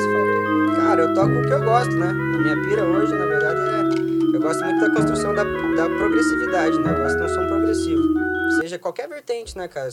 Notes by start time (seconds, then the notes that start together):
Already playing: G#2 C5
0.08 G#4
0.27 A#4
0.46 D#4
0.65 E4 E5
0.83 F#4
1.03 E4
1.21 C#2 G#4
1.25 D#5
1.43 E5
1.58 F#4 C#5
1.78 E4 D#5
1.97 F#4 A#4
2.16 E4 B4
2.34 D#4 A#4
2.52 F#4 B4
2.71 E4 C#5
2.91 D#4 E5
3.09 G#4 D#5
3.30 F#5
3.47 F#4 E5
3.66 E4
3.85 F#4
4.03 E4
4.21 D#4
4.41 F#4 E5
4.59 E4 G#5
4.78 D#4 F#5
4.97 D#2 G#4 E5
5.17 D#5
5.35 F#4 C#5
5.54 E4 B4
5.73 F#4 C#5
5.91 E4 B4
6.10 D#4 A#4
6.29 F#4
6.47 E4 C#5
6.66 D#4 D#5
6.85 E2 G#4 E5
7.05 F#5
7.22 F#4 E5
7.41 E4
7.59 F#4
7.78 E4
7.97 D#4
8.16 F#4 F#5
8.35 E4
8.53 D#4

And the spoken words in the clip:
Você fala, cara, eu toco o que eu gosto, né? A minha pira hoje, na verdade, é... Eu gosto muito da construção da, da progressividade, né? Eu gosto de um som progressivo. Seja qualquer vertente, né, cara?